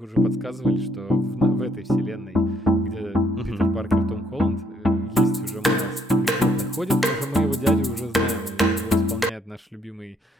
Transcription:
0.16 C3 G3 B3 D4 E4
0.65 C3 G3 B3 D4 E4
1.10 C3 G3 B3 D4 E4
1.41 C3 G3 B3 D4 E4
1.90 C3 G3 B3 D4 E4
2.35 F2 G3 A3 C4 E4
2.66 F2 G3 A3 C4 E4
3.15 F2 G3 A3 C4 E4
3.60 F2 G3 A3 C4 E4
3.91 F2 G3 A3 C4 E4
4.40 F2 G3 A3 C4 E4
4.85 F2 G3 A3 C4 E4
5.17 C3 G3 B3 D4 E4, shaker
5.34 shaker
5.47 shaker
5.65 C3 G3 B3 D4 E4, finger snap, cross-stick, shaker
5.79 shaker
5.97 shaker
6.10 C3 G3 B3 D4 E4, shaker
6.27 finger snap, cross-stick, shaker
6.42 C3 G3 B3 D4 E4, shaker
6.59 shaker
6.73 shaker
6.90 C3 G3 B3 D4 E4, shaker
7.03 finger snap, cross-stick, shaker
7.22 shaker
7.34 F2 G3 A3 C4 E4, shaker
7.53 shaker
7.66 F2 G3 A3 C4 E4, shaker
7.84 shaker
7.97 shaker
8.15 F2 G3 A3 C4 E4, finger snap, cross-stick, shaker
8.29 shaker
8.47 shaker
8.59 F2 G3 A3 C4 E4, finger snap, cross-stick, shaker
8.77 shaker
8.91 F2 G3 A3 C4 E4, shaker
9.09 shaker
9.22 finger snap, cross-stick, shaker

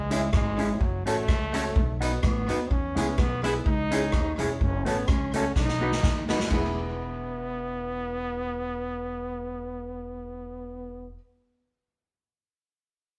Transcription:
Already playing: C#2 G#3
0.10 G#3 C#4 E4 G#4 C#5 E5, closed hi-hat
0.33 G#1 G#3, kick, cross-stick
0.58 G#3 C#4 E4 G#4 C#5 E5, closed hi-hat
0.81 F#1 F#3, kick
1.06 A1 A3 C#4 F#4 A4 C#5, closed hi-hat
1.28 C#2, kick, cross-stick
1.53 A3 C#4 F#4 A4 C#5, closed hi-hat
1.76 B1, kick
2.01 B3 D#4 F#4 B4, closed hi-hat
2.23 A1 B3, kick, cross-stick
2.48 D#2 B3 D#4 F#4 B4, closed hi-hat
2.70 E2 C#4, kick
2.95 C#2 G#3 B3 E4 G#4 B4, closed hi-hat
3.18 B1 B3, kick, cross-stick
3.43 G#3 B3 E4 G#4 B4, closed hi-hat
3.66 C#2 D#4, kick
3.91 G#3 C#4 E4 G#4 C#5, closed hi-hat
4.12 D#2, kick, cross-stick
4.38 E1 G#3 C#4 E4 G#4 C#5, closed hi-hat
4.61 F#1 C#4, kick
4.85 A1 A3 B3 C#4 F#4 A4 C#5, closed hi-hat
5.08 C#2 C#4, kick, cross-stick
5.33 A3 C#4 F#4 A4 C#5, closed hi-hat
5.55 B1 D#4, kick, snare
5.68 snare
5.81 B3 D#4 F#4 B4 D#5
5.92 snare
6.03 D#2, kick, snare
6.29 D#2 B3 D#4 F#4 B4 D#5, snare
6.40 snare
6.50 E1 B3 E4 G#4 B4 E5, kick, crash
6.55 B4

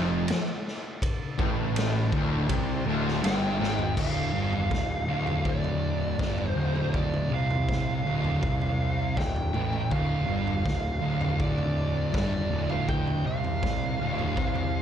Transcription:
Already playing: F1 F2
0.28 snare, ride bell
0.68 snare
1.02 kick, ride bell
1.38 A1 A2, kick
1.76 snare, ride bell
2.12 D1 D2, kick
2.48 C2 C3, kick, ride bell
2.86 D1 D2
3.08 snare
3.23 G1 G2 G5, snare, ride bell
3.59 G#1 G#2, snare
3.79 floor tom
3.96 D1 D2 F5, kick, floor tom, crash
4.33 G1 G2
4.53 floor tom
4.70 D1 D2, kick, snare
5.08 D1 D2
5.27 floor tom
5.45 D5, kick
5.64 floor tom
6.19 G1 G2, kick, snare
6.38 floor tom
6.49 C5
6.55 D1 D2
6.75 mid tom
6.94 D5, kick, floor tom
7.14 mid tom
7.31 C2 C3 F5
7.50 floor tom
7.69 kick, snare, mid tom
8.05 D1 D2
8.24 floor tom
8.42 C2 C3, kick
8.61 floor tom
9.16 D1 D2 G5, kick, snare
9.36 floor tom
9.53 A1 A2, mid tom
9.73 mid tom
9.90 D1 D2 F5, kick, floor tom
10.26 G1 G2
10.47 floor tom
10.64 D1 D2, kick
10.68 snare
11.01 D1 D2
11.21 floor tom
11.40 D5, kick
11.58 floor tom
12.13 G1 G2 D5, kick, snare
12.32 floor tom
12.51 D1 D2
12.69 F5, mid tom
12.88 G5, kick, floor tom
13.07 mid tom
13.25 C2 C3 F5
13.44 floor tom
13.63 kick, snare, mid tom
14.00 D1 D2
14.19 floor tom
14.37 C2 C3, kick
14.55 floor tom

